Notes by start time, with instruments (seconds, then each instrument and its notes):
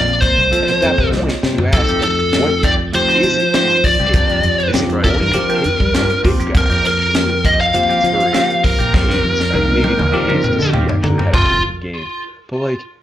Already playing: fingered electric bass A#1, tine electric piano A#3 C4 F4 A#4, lead electric guitar D5
0.08 closed hi-hat
0.21 lead electric guitar C5, kick, closed hi-hat
0.38 fingered electric bass C2
0.51 fingered electric bass F3, tine electric piano A#3 C4 F4 A4, closed hi-hat
0.68 snare, closed hi-hat
0.82 fingered electric bass F2, closed hi-hat
0.98 fingered electric bass C3, kick
1.11 fingered electric bass C2, tine electric piano A#3 C4 F4 G4 D#5, snare
1.28 snare
1.43 fingered electric bass C3, tine electric piano G5, snare
1.58 muted fingered electric bass stroke, floor tom
1.73 fingered electric bass F2, clean electric guitar D#3 A3 C4 G4, tine electric piano A3 C4 D#4 G4, lead electric guitar A4, kick, closed hi-hat
1.88 fingered electric bass F2, clean electric guitar D#3 A3 C4 G4, closed hi-hat
2.02 lead electric guitar A4, muted clean electric guitar stroke, closed hi-hat
2.19 muted clean electric guitar stroke
2.32 tine electric piano A3 C4 D#4 G4, snare, closed hi-hat
2.49 muted clean electric guitar stroke
2.63 clean electric guitar D#3 A3 C4 G4, lead electric guitar D5, kick, closed hi-hat
2.79 muted clean electric guitar stroke
2.92 fingered electric bass F3, tine electric piano A3 C4 D#4 G4, lead electric guitar C5, muted clean electric guitar stroke, closed hi-hat
3.08 clean electric guitar D#3 A3 C4 G4, snare, closed hi-hat
3.23 fingered electric bass F3, muted clean electric guitar stroke, closed hi-hat
3.40 closed hi-hat
3.53 clean electric guitar D#3 A3 C4 G4, tine electric piano A3 C4 D#4 F4, lead electric guitar C5, snare, closed hi-hat
3.69 muted clean electric guitar stroke, closed hi-hat
3.84 lead electric guitar D5, muted clean electric guitar stroke, kick, open hi-hat
4.00 fingered electric bass C2, clean electric guitar A3 C4 G4, closed hi-hat
4.13 fingered electric bass F2, clean electric guitar F3 A#3 D4 G4, tine electric piano C4 D4 F4 G4, kick, closed hi-hat
4.29 clean electric guitar F3 A#3 D4 G4, closed hi-hat
4.43 fingered electric bass F2, closed hi-hat
4.60 muted clean electric guitar stroke, closed hi-hat
4.73 fingered electric bass F2, tine electric piano C4 D4 F4 G4, snare, closed hi-hat
4.89 muted clean electric guitar stroke, closed hi-hat
5.04 clean electric guitar F3 A#3 D4 G4, lead electric guitar A#4, kick, closed hi-hat
5.20 fingered electric bass G2, muted clean electric guitar stroke
5.32 fingered electric bass F3, tine electric piano C4 D4 F4 G4, muted clean electric guitar stroke, closed hi-hat
5.50 clean electric guitar F3 A#3 D4 G4, closed hi-hat
5.64 fingered electric bass F2, muted clean electric guitar stroke, closed hi-hat
5.80 fingered electric bass G3, kick
5.93 fingered electric bass G2, clean electric guitar F3 A#3 D4 G4, tine electric piano C4 D4 F4 A#4, snare, closed hi-hat
6.10 muted clean electric guitar stroke, closed hi-hat
6.23 fingered electric bass F2, tine electric piano A#3 C4 F4 G4, muted clean electric guitar stroke, kick, open hi-hat
6.40 clean electric guitar A#3 C4 G4, muted fingered electric bass stroke, closed hi-hat
6.55 fingered electric bass F2, lead electric guitar A#4, kick, closed hi-hat
6.70 fingered electric bass F2, clean electric guitar F3 A#3 C4 G4, closed hi-hat
6.84 lead electric guitar A#4, muted clean electric guitar stroke, snare, closed hi-hat
7.00 muted clean electric guitar stroke
7.14 tine electric piano A#3 C4 F4 G4, snare, closed hi-hat
7.29 muted clean electric guitar stroke
7.44 clean electric guitar F3 A#3 C4 G4, lead electric guitar D#5, kick, closed hi-hat
7.59 lead electric guitar F5, muted clean electric guitar stroke
7.74 fingered electric bass F3, tine electric piano A#3 C4 F4 G4, muted clean electric guitar stroke, closed hi-hat
7.89 clean electric guitar F3 A#3 C4 G4, closed hi-hat
8.03 fingered electric bass F3, muted clean electric guitar stroke, closed hi-hat
8.20 closed hi-hat
8.32 clean electric guitar F3 A#3 C4 G4, tine electric piano A#3 C4 F4 G4, snare, closed hi-hat
8.49 muted clean electric guitar stroke, closed hi-hat
8.63 lead electric guitar A#4, muted clean electric guitar stroke, kick, open hi-hat
8.79 fingered electric bass A#1, clean electric guitar A#3 C4 G4, closed hi-hat
8.93 fingered electric bass F2, clean electric guitar D#3 A#3 C4 G4, tine electric piano A#3 C4 D#4 G4, kick, snare
9.09 clean electric guitar D#3 A#3 C4 G4, snare
9.23 fingered electric bass F2, muted clean electric guitar stroke
9.39 muted clean electric guitar stroke, snare
9.53 fingered electric bass C2, tine electric piano A#3 C4 D#4 A#4, high tom
9.69 muted clean electric guitar stroke
9.83 clean electric guitar D#3 A#3 C4 G4, tine electric piano D#5, high tom
9.99 fingered electric bass D#2, muted clean electric guitar stroke, mid tom
10.12 fingered electric bass F3, tine electric piano A#3 C4 D#4 G4 D5, muted clean electric guitar stroke
10.29 clean electric guitar D#3 A#3 C4 G4, mid tom
10.43 fingered electric bass F2, tine electric piano D#5, muted clean electric guitar stroke, mid tom
10.59 fingered electric bass D3
10.72 fingered electric bass D#2, clean electric guitar D#3 A#3 C4 G4, tine electric piano A#3 C4 D#4 G4 F5, mid tom
10.88 tine electric piano G5, muted clean electric guitar stroke, floor tom
11.03 fingered electric bass D3, tine electric piano A#5, muted clean electric guitar stroke, floor tom
11.18 clean electric guitar A#3 C4 G4, muted fingered electric bass stroke, floor tom
11.31 fingered electric bass F1, clean electric guitar A3 C4 F4, tine electric piano A3 C4 F4 A4, lead electric guitar F4, kick, floor tom, splash